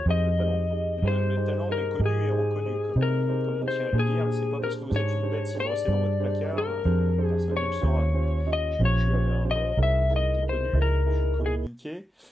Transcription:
0.06 fingered electric bass F2, upright piano D#4 G4 G#4 C5
0.10 electric slide guitar D#5
0.38 upright piano D#4 G4 G#4 C5
0.70 upright piano D#4 G4 G#4 D#5
1.02 fingered electric bass G2, upright piano D#4 G4 G#4 C5
1.08 electric slide guitar C5
1.36 upright piano D#4 G4 G#4 C5
1.68 upright piano D#4 G4 G#4 C5
1.72 electric slide guitar A#4
1.99 fingered electric bass G#2, upright piano D#4 G4 G#4 A#4
2.06 electric slide guitar G#4
2.32 upright piano D#4 G4 G#4 C5
2.65 upright piano D#4 G4 G#4 C5
2.96 fingered electric bass C3, upright piano D#4 G4 G#4 C5
3.02 electric slide guitar A#4
3.28 upright piano D#4 G4 G#4 C5
3.61 upright piano D#4 G4 G#4 C5
3.68 electric slide guitar C5
3.93 fingered electric bass A#2, upright piano D4 G4 G#4 C5
3.99 electric slide guitar G#4
4.25 upright piano D4 G4 G#4 C5
4.58 upright piano D4 G4 G#4 C5
4.64 electric slide guitar A#4
4.89 fingered electric bass G#2, upright piano D4 G4 G#4 C5
4.96 electric slide guitar C#5
5.22 upright piano D4 G4 G#4 C5
5.54 upright piano D4 G4 G#4 C5
5.60 electric slide guitar D5
5.87 fingered electric bass G2, upright piano D4 G4 G#4 C5
6.19 upright piano D4 G4 G#4 C5
6.52 upright piano D4 G4 G#4 C5
6.58 electric slide guitar A#4
6.84 fingered electric bass F2, upright piano D4 G4 G#4 C5
7.17 upright piano D4 G4 G#4 C5
7.27 electric slide guitar G#4
7.50 upright piano D4 G4 G#4 C5
7.57 electric slide guitar C#5
7.81 fingered electric bass D#2, upright piano C#4 F4 G4 C5
8.14 upright piano C#4 F4 G4 C5
8.46 upright piano C#4 F4 G4 D#5
8.53 electric slide guitar D#5
8.79 fingered electric bass A#1, upright piano C#4 F4 G4 C5
8.85 electric slide guitar C#5
9.13 upright piano C#4 F4 G4 C5
9.44 upright piano C#4 F4 G4 C5
9.51 electric slide guitar D#5
9.77 fingered electric bass C2, upright piano D#4 E4 G#4 A#4
9.83 electric slide guitar E5
10.10 upright piano D#4 E4 G#4 A#4
10.16 electric slide guitar D#5
10.42 upright piano D#4 E4 G#4 A#4
10.49 electric slide guitar C5
10.73 fingered electric bass C#2, upright piano D#4 E4 G#4 A#4
10.82 electric slide guitar A#4
11.06 upright piano D#4 E4 G#4 A#4
11.39 upright piano D#4 E4 G#4 A#4
11.46 electric slide guitar G#4

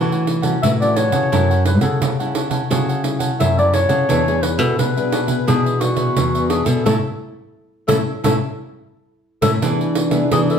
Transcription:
Already playing: nylon-string guitar A2 E3 F#3 C#4 E4, cavaquinho F#4 A4 C#5 F#5
0.12 cavaquinho A4 C#5 F#5, pandeiro
0.27 muted cavaquinho stroke, pandeiro
0.42 nylon-string guitar F#3 C#4 E4, cavaquinho A4 C#5 F#5, pandeiro
0.63 nylon-string guitar A2 E3, clarinet E5, pandeiro
0.81 nylon-string guitar F#3 C#4 E4, cavaquinho A4 C#5 F#5, clarinet D5, pandeiro
0.96 cavaquinho F#4 A4 C#5 F#5, clarinet C#5, pandeiro
1.12 nylon-string guitar C#3, cavaquinho A4 C#5 F#5, pandeiro
1.32 nylon-string guitar F#2 F#3 C#4 E4 A4, cavaquinho E4 A4 C#5 F#5, pandeiro
1.50 cavaquinho A4 C#5 F#5, pandeiro
1.65 nylon-string guitar C#4 E4 A4, clarinet B4, muted cavaquinho stroke, pandeiro
1.81 nylon-string guitar C#3, clarinet A4, cavaquinho A4 C#5 F#5, pandeiro
2.02 nylon-string guitar C#3, pandeiro
2.19 nylon-string guitar C#4 E4 A4, cavaquinho A4 C#5 F#5, pandeiro
2.34 cavaquinho E4 A4 C#5 F#5, pandeiro
2.50 nylon-string guitar C#4 E4 A4, cavaquinho A4 C#5 F#5, pandeiro
2.70 nylon-string guitar C#3 F#3 C#4 E4 A4, cavaquinho E4 A4 C#5 F#5, pandeiro
2.89 cavaquinho A4 C#5 F#5, pandeiro
3.03 nylon-string guitar C#4 E4 A4, muted cavaquinho stroke, pandeiro
3.19 cavaquinho A4 C#5 F#5, pandeiro
3.40 nylon-string guitar F#2 C#3, clarinet E5, pandeiro
3.58 nylon-string guitar C#4 E4 A4, cavaquinho A4 C#5 F#5, clarinet D5, pandeiro
3.73 cavaquinho E4 A4 C#5 F#5, clarinet C#5, pandeiro
3.89 nylon-string guitar C#3, cavaquinho A4 C#5 F#5, pandeiro
4.09 nylon-string guitar E2 E3 B3 D4 G#4, cavaquinho D4 G#4 B4 E5, pandeiro
4.27 nylon-string guitar B3 D4 G#4, cavaquinho G#4 B4 E5, pandeiro
4.42 clarinet B4, muted cavaquinho stroke, pandeiro
4.58 nylon-string guitar B2, cavaquinho G#4 B4 E5, clarinet A4, pandeiro
4.78 nylon-string guitar B2 B3 D4 G#4, clarinet B4, pandeiro
4.96 nylon-string guitar B3 D4 G#4, cavaquinho G#4 B4 E5, pandeiro
5.11 cavaquinho D4 G#4 B4 E5, pandeiro
5.27 nylon-string guitar B3 D4 G#4, cavaquinho G#4 B4 E5, pandeiro
5.47 nylon-string guitar B2 E3, cavaquinho D4 G#4 B4 E5, clarinet G#4, pandeiro
5.65 cavaquinho G#4 B4 E5, pandeiro
5.80 nylon-string guitar B3 D4 G#4, clarinet F#4, muted cavaquinho stroke, pandeiro
5.96 cavaquinho G#4 B4 E5, pandeiro
6.17 nylon-string guitar E2 B2, pandeiro
6.35 nylon-string guitar B3 D4 G#4, cavaquinho G#4 B4 E5, pandeiro
6.49 cavaquinho D4 G#4 B4 E5, clarinet G#4, pandeiro
6.65 nylon-string guitar B2, cavaquinho G#4 B4 E5, clarinet A4, pandeiro
6.86 nylon-string guitar A2 A3 C#4 E4, cavaquinho A4 C#5 E5, clarinet A4, pandeiro
7.88 nylon-string guitar A2 A3 C#4 E4, clarinet A4, cavaquinho A4 C#5 E5, pandeiro
8.24 nylon-string guitar A2 A3 C#4 E4, cavaquinho A4 C#5 E5, clarinet A4, pandeiro
9.42 nylon-string guitar A2 A3 C#4 E4, clarinet A4, cavaquinho A4 C#5 E5, pandeiro
9.62 nylon-string guitar E3 B3 D4 G#4, cavaquinho D4 G#4 B4 E5, trombone D4, pandeiro
9.80 cavaquinho G#4 B4 E5, pandeiro
9.95 muted cavaquinho stroke, pandeiro
10.11 nylon-string guitar B3 D4 G#4, cavaquinho G#4 B4 E5, pandeiro
10.31 nylon-string guitar B2 E3 B3 D4 G#4, clarinet G#4, pandeiro
10.49 cavaquinho G#4 B4 E5, clarinet A4, pandeiro

